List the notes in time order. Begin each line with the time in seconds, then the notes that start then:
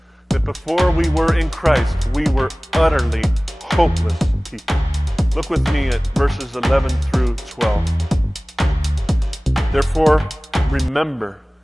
0.31 G1, kick, closed hi-hat
0.44 G1
0.55 closed hi-hat
0.68 closed hi-hat
0.79 D2, kick, snare, clap, closed hi-hat
1.04 closed hi-hat
1.17 F1, snare, closed hi-hat
1.28 kick, closed hi-hat
1.41 snare, closed hi-hat
1.53 closed hi-hat
1.66 C2, closed hi-hat
1.77 kick, snare, clap, closed hi-hat
1.90 F1, snare
2.01 closed hi-hat
2.15 closed hi-hat
2.26 G1, kick, closed hi-hat
2.38 G1, clap
2.50 closed hi-hat
2.63 closed hi-hat
2.74 D2, kick, snare, clap, closed hi-hat
2.88 snare
2.99 closed hi-hat, open hi-hat
3.12 C2, closed hi-hat
3.23 kick, closed hi-hat
3.36 closed hi-hat
3.48 snare, closed hi-hat
3.61 closed hi-hat
3.72 kick, snare, clap, closed hi-hat
3.85 E2
3.97 closed hi-hat
4.10 snare, closed hi-hat
4.21 G1, kick, closed hi-hat
4.34 G1
4.45 closed hi-hat
4.58 closed hi-hat
4.69 D2, kick, snare, clap, closed hi-hat
4.94 closed hi-hat
5.07 F1, snare, closed hi-hat
5.18 kick, closed hi-hat
5.32 snare, closed hi-hat
5.43 closed hi-hat
5.56 C2, closed hi-hat
5.67 kick, snare, clap, closed hi-hat
5.80 F1, snare
5.92 closed hi-hat
6.05 closed hi-hat
6.16 G1, kick, closed hi-hat
6.29 G1, clap
6.40 closed hi-hat
6.54 closed hi-hat
6.64 D2, kick, snare, clap, closed hi-hat
6.78 snare
6.89 closed hi-hat, open hi-hat
7.02 C2, closed hi-hat
7.14 kick, snare, closed hi-hat
7.27 closed hi-hat
7.38 snare, closed hi-hat
7.51 closed hi-hat
7.62 kick, snare, clap, closed hi-hat
7.75 E2
7.87 closed hi-hat
8.00 snare, closed hi-hat
8.11 G1, kick, closed hi-hat
8.24 G1
8.35 closed hi-hat, open hi-hat
8.49 closed hi-hat
8.60 D2, kick, snare, clap, closed hi-hat
8.84 closed hi-hat, open hi-hat
8.97 F1, snare, closed hi-hat
9.09 kick, closed hi-hat
9.22 snare, closed hi-hat
9.33 closed hi-hat, open hi-hat
9.46 C2, closed hi-hat
9.57 kick, snare, clap, closed hi-hat
9.71 F1, snare
9.82 closed hi-hat, open hi-hat
9.95 closed hi-hat
10.06 G1, kick, closed hi-hat
10.19 G1, clap
10.31 closed hi-hat, open hi-hat
10.44 closed hi-hat
10.55 D2, kick, snare, clap, closed hi-hat
10.68 snare
10.79 open hi-hat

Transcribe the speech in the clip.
that before we were in Christ, we were utterly hopeless people. Look with me at verses 11 through 12. Therefore, remember